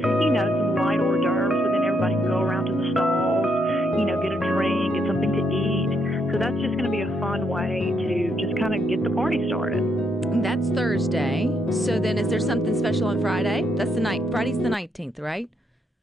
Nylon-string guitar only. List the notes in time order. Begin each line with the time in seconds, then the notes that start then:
0.02 A2 E3 C#4 F#4 B4
0.27 F#4
0.51 E3
0.77 C#4
1.01 B4
1.24 E3
1.51 F#4
1.75 C#4
1.98 A2 B4
2.23 F#4
2.46 E3
2.72 C#4
2.96 B4
3.19 E3
3.44 F#4
3.69 C#4
3.92 F#2 G#4
4.16 E4
4.40 F#3
4.65 A3
4.90 G#4
5.14 C#3
5.39 E4
5.63 A3
5.86 F#2 G#4
6.12 E4
6.35 F#3
6.60 A3
6.84 G#4
7.08 C#3
7.33 E4
7.57 A3
7.80 G#2 F#4
8.05 D#4
8.29 E3
8.53 B3
8.77 F#4
9.01 G#2
9.26 D#4
9.50 B3
9.73 G#2 F#4
9.98 D#4
10.21 E3
10.46 B3
10.71 F#4
10.94 G#2
11.19 D#4
11.44 B3
11.67 G#2 F#4
11.92 D#4
12.17 E3
12.42 B3
12.66 F#4
12.89 G#2
13.15 D#4
13.38 B3
13.62 G#2 F#4
13.87 D#4
14.10 E3
14.35 B3
14.59 F#4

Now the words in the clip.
you know, some light hors d'oeuvres, but then everybody can go around to the stalls, you know, get a drink, get something to eat. So that's just going to be a fun way to just kind of get the party started. That's Thursday. So then, is mm-hmm. there something special on Friday? That's the night. Friday's the nineteenth, right?